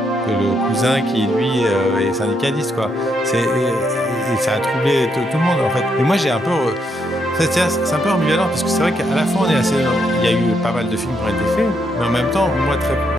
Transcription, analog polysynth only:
0.00 0.52 C5 loud
0.50 0.98 G4 medium
1.26 1.53 A4 loud
1.52 2.50 A#4 loud
3.05 3.83 C5 loud
3.81 4.04 D5 loud
4.06 4.53 C5 loud
4.57 5.04 A#4 medium
5.33 5.59 C5 loud
5.59 6.57 G4 loud
7.11 7.90 C5 loud
7.87 8.14 D5 loud
8.13 8.65 C5 loud
8.65 9.12 G4 medium
9.40 9.66 A4 loud
9.65 10.63 C5 loud
11.18 11.90 C5 loud
11.94 12.47 D5 loud
12.45 12.71 C5 loud
12.71 13.18 D5 loud

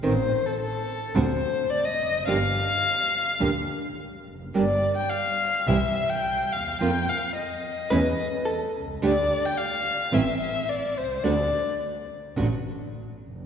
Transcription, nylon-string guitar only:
0.03 0.12 D#3 medium
0.03 0.12 A3 medium
0.03 0.12 C4 loud
1.15 1.24 D3 medium
1.15 1.24 A3 medium
1.15 1.24 C4 medium
1.15 1.24 F#4 medium
2.27 2.36 D3 medium
2.27 2.36 F3 medium
2.27 2.36 A#3 medium
2.27 2.36 D4 medium
2.27 2.37 G4 medium
3.40 3.49 D3 medium
3.40 3.49 F3 medium
3.40 3.49 A#3 medium
3.40 3.50 D4 medium
3.40 3.49 G4 medium
4.54 4.63 D3 medium
4.54 4.63 G3 medium
4.54 4.63 A#3 medium
4.54 4.64 D4 medium
4.54 4.64 G4 medium
5.67 5.76 C3 medium
5.67 5.77 E3 medium
5.67 5.77 G3 medium
5.67 5.77 C4 medium
5.67 5.77 E4 medium
6.80 6.89 F3 medium
6.80 6.89 A#3 medium
6.80 6.89 C4 medium
6.80 6.89 F4 medium
7.90 8.00 E3 medium
7.90 8.00 A3 medium
7.90 8.00 C#4 medium
7.90 8.00 E4 medium
9.02 9.11 D3 medium
9.02 9.11 A3 medium
9.02 9.12 D4 medium
9.02 9.11 G4 medium
10.12 10.21 E3 medium
10.12 10.22 A3 medium
10.12 10.22 C4 medium
10.12 10.22 E4 medium
11.23 11.33 D3 medium
11.23 11.33 A3 medium
11.23 11.33 D4 medium
11.23 11.33 F#4 medium
12.36 12.46 D3 medium
12.36 12.46 A3 medium
12.36 12.46 D4 medium
12.36 12.46 F#4 medium

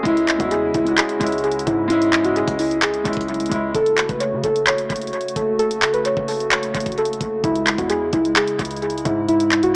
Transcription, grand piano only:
0.03 0.33 G#3 loud
0.03 0.34 C#4 loud
0.07 0.35 E4 loud
0.38 0.78 G#3 medium
0.38 0.79 C#4 medium
0.42 0.80 E4 medium
0.84 1.14 G#3 medium
0.84 1.15 C#4 medium
0.88 1.16 F#4 medium
1.19 1.78 G#3 medium
1.19 1.79 C#4 medium
1.19 1.80 E4 medium
1.88 2.18 G#3 loud
1.88 2.19 C#4 medium
1.88 2.20 E4 loud
2.23 2.91 G#3 medium
2.23 2.92 C#4 medium
2.23 2.93 E4 medium
3.04 3.43 G#3 medium
3.04 3.44 C#4 medium
3.04 3.45 E4 medium
3.49 3.70 G#3 medium
3.49 3.71 C#4 medium
3.53 3.72 E4 medium

